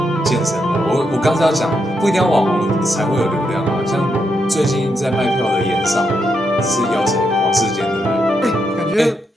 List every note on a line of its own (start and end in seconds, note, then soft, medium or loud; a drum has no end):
0.00 1.21 G2 medium
0.00 0.21 D3 medium
0.00 1.21 D3 medium
0.00 0.21 F3 medium
0.00 1.39 A3 medium
0.00 0.16 F4 medium
0.00 frame drum soft
0.15 0.33 E3 medium
0.15 0.27 E4 medium
0.26 0.45 D3 medium
0.26 0.38 D4 medium
0.26 frame drum medium
0.38 0.69 E3 medium
0.38 0.63 E4 medium
0.51 frame drum soft
0.63 0.80 F3 medium
0.63 0.76 F4 medium
0.74 1.42 E3 medium
0.74 1.01 E4 medium
0.74 frame drum medium
1.00 1.24 D4 medium
1.00 frame drum soft
1.23 5.11 G2 medium
1.23 1.34 C3 medium
1.23 1.42 C3 medium
1.23 5.11 D3 medium
1.23 1.37 C4 medium
1.23 frame drum medium
1.36 1.47 D3 medium
1.36 1.53 D3 medium
1.36 1.50 D4 medium
1.47 2.52 E3 medium
1.47 1.74 E3 medium
1.47 1.73 E4 medium
1.72 1.96 G3 medium
1.72 1.84 G3 medium
1.72 1.86 G4 medium
1.72 frame drum medium
1.85 2.21 G3 medium
1.85 1.97 G4 medium
1.97 2.19 A3 medium
1.97 2.22 A4 medium
1.97 frame drum soft
2.21 2.43 G3 medium
2.21 2.52 G3 medium
2.21 2.33 G4 medium
2.21 frame drum medium
2.33 2.47 G4 medium
2.45 2.68 F3 medium
2.45 2.76 F3 medium
2.45 2.70 F4 medium
2.69 2.96 E3 medium
2.69 2.99 E3 medium
2.69 2.96 E4 medium
2.69 frame drum medium
2.93 3.25 D3 medium
2.93 3.18 D3 medium
2.93 3.21 D4 medium
2.93 frame drum soft
3.18 3.68 C3 medium
3.18 3.38 C3 medium
3.18 3.33 C4 medium
3.18 frame drum medium
3.32 3.50 D3 medium
3.32 3.45 D4 medium
3.44 3.96 E3 medium
3.44 3.68 E4 medium
3.67 3.79 G3 medium
3.67 3.80 G4 medium
3.67 frame drum medium
3.79 3.96 G3 medium
3.79 3.92 G3 medium
3.79 3.92 G4 medium
3.90 4.03 F3 medium
3.90 4.03 F4 medium
3.90 frame drum soft
4.03 4.15 F3 medium
4.03 4.22 F3 medium
4.03 4.15 F4 medium
4.13 4.53 G3 medium
4.13 6.27 G3 medium
4.13 4.84 G4 medium
4.13 frame drum medium
4.40 frame drum soft
4.51 4.62 A3 medium
4.60 4.71 G3 medium
4.60 frame drum medium
4.69 4.79 F3 medium
4.78 4.88 G3 medium
5.11 8.94 G2 medium
5.11 8.94 D3 medium
5.11 5.86 G4 medium
5.11 6.94 G4 medium
5.11 5.84 G5 medium
5.11 frame drum medium
5.37 frame drum soft
5.61 frame drum medium
5.84 6.11 F4 medium
5.84 6.10 F5 medium
5.84 frame drum medium
6.08 6.27 E4 medium
6.08 6.22 E4 medium
6.08 6.22 E5 medium
6.08 frame drum medium
6.21 6.82 F4 medium
6.21 6.33 F4 medium
6.21 6.34 F5 medium
6.34 6.57 D4 medium
6.34 8.30 D4 medium
6.34 6.59 D5 medium
6.34 frame drum soft
6.57 7.03 C4 medium
6.57 8.94 C4 medium
6.57 6.84 C5 medium
6.57 frame drum medium
6.82 8.11 F4 medium
6.82 6.96 F5 medium
6.82 frame drum medium
6.93 7.31 G4 medium
6.93 7.07 A4 medium
6.93 7.06 G5 medium
7.06 7.30 A4 medium
7.06 8.94 A4 medium
7.06 7.31 A5 medium
7.06 frame drum medium
7.31 8.06 G4 medium
7.31 8.94 G4 medium
7.31 7.80 G5 loud
7.31 frame drum soft
7.57 frame drum medium
7.80 8.05 F5 medium
7.80 frame drum medium
8.04 8.31 E4 medium
8.04 8.43 E4 medium
8.04 8.30 E5 medium
8.04 frame drum medium
8.29 8.41 D4 medium
8.29 8.54 D4 medium
8.29 8.42 D5 medium
8.41 8.53 E4 medium
8.41 8.86 E4 medium
8.41 8.55 E5 medium
8.53 8.94 D4 medium
8.53 8.94 D5 medium
8.53 frame drum medium
8.78 8.94 F4 medium
8.78 frame drum medium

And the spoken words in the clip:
健身吧，我我刚才要讲，不一定要网红才会有流量啊。像最近在卖票的岩上是邀谁？王世坚对不对？哎，感觉哎